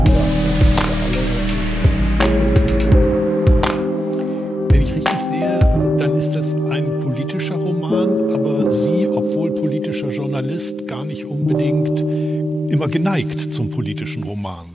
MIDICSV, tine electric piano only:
0, 0, Header, 1, 2, 480
1, 0, Start_track
1, 0, Key_signature, -3, "major"
1, 0, Tempo, 714286
1, 40, Time_signature, 4, 2, 24, 8
1, 9600, End_track
2, 0, Start_track
2, 0, Title_t, "Tine electric piano"
2, 0, Program_c, 0, 4
2, 0, Control_c, 0, 64, 127
2, 17, Note_on_c, 0, 51, 73
2, 33, Note_on_c, 0, 63, 73
2, 47, Note_on_c, 0, 55, 72
2, 48, Control_c, 0, 64, 0
2, 59, Note_on_c, 0, 73, 72
2, 96, Note_off_c, 0, 73, 0
2, 104, Note_on_c, 0, 74, 89
2, 156, Control_c, 0, 64, 127
2, 1442, Note_off_c, 0, 51, 0
2, 1449, Note_off_c, 0, 63, 0
2, 1456, Note_off_c, 0, 55, 0
2, 1468, Note_on_c, 0, 57, 68
2, 1476, Note_on_c, 0, 64, 70
2, 1483, Note_on_c, 0, 68, 66
2, 1485, Note_off_c, 0, 74, 0
2, 1488, Control_c, 0, 64, 0
2, 1490, Note_on_c, 0, 73, 78
2, 1593, Control_c, 0, 64, 127
2, 1938, Note_on_c, 0, 56, 80
2, 1951, Note_on_c, 0, 63, 69
2, 1954, Note_off_c, 0, 57, 0
2, 1958, Note_off_c, 0, 64, 0
2, 1961, Note_off_c, 0, 68, 0
2, 1965, Note_off_c, 0, 73, 0
2, 1966, Note_on_c, 0, 67, 73
2, 1968, Control_c, 0, 64, 0
2, 1980, Note_on_c, 0, 72, 87
2, 2102, Control_c, 0, 64, 127
2, 3399, Note_on_c, 0, 79, 66
2, 3622, Note_off_c, 0, 79, 0
2, 3641, Note_on_c, 0, 75, 67
2, 3842, Note_off_c, 0, 56, 0
2, 3848, Note_off_c, 0, 63, 0
2, 3856, Note_off_c, 0, 67, 0
2, 3858, Note_on_c, 0, 51, 81
2, 3863, Note_off_c, 0, 72, 0
2, 3863, Note_off_c, 0, 75, 0
2, 3872, Note_on_c, 0, 63, 68
2, 3886, Note_on_c, 0, 66, 56
2, 3888, Control_c, 0, 64, 0
2, 3899, Note_on_c, 0, 74, 88
2, 3929, Note_on_c, 0, 67, 69
2, 3930, Note_off_c, 0, 66, 0
2, 4008, Control_c, 0, 64, 127
2, 5282, Note_off_c, 0, 51, 0
2, 5289, Note_off_c, 0, 63, 0
2, 5302, Note_off_c, 0, 74, 0
2, 5307, Note_on_c, 0, 57, 70
2, 5314, Note_on_c, 0, 64, 65
2, 5317, Note_off_c, 0, 67, 0
2, 5321, Note_on_c, 0, 68, 66
2, 5328, Control_c, 0, 64, 0
2, 5328, Note_on_c, 0, 73, 76
2, 5457, Control_c, 0, 64, 127
2, 5778, Note_on_c, 0, 56, 75
2, 5790, Note_on_c, 0, 63, 71
2, 5793, Note_off_c, 0, 57, 0
2, 5797, Note_off_c, 0, 64, 0
2, 5800, Note_off_c, 0, 68, 0
2, 5804, Note_off_c, 0, 73, 0
2, 5805, Note_on_c, 0, 67, 69
2, 5808, Control_c, 0, 64, 0
2, 5820, Note_on_c, 0, 72, 84
2, 5940, Control_c, 0, 64, 127
2, 7673, Note_on_c, 0, 51, 79
2, 7682, Note_off_c, 0, 56, 0
2, 7688, Note_off_c, 0, 63, 0
2, 7696, Note_off_c, 0, 67, 0
2, 7702, Note_on_c, 0, 63, 70
2, 7703, Note_off_c, 0, 72, 0
2, 7729, Control_c, 0, 64, 0
2, 7731, Note_on_c, 0, 67, 69
2, 7758, Note_on_c, 0, 74, 86
2, 7841, Control_c, 0, 64, 127
2, 9600, Note_off_c, 0, 51, 0
2, 9600, Note_off_c, 0, 63, 0
2, 9600, Note_off_c, 0, 67, 0
2, 9600, Note_off_c, 0, 74, 0
2, 9600, End_track
0, 0, End_of_file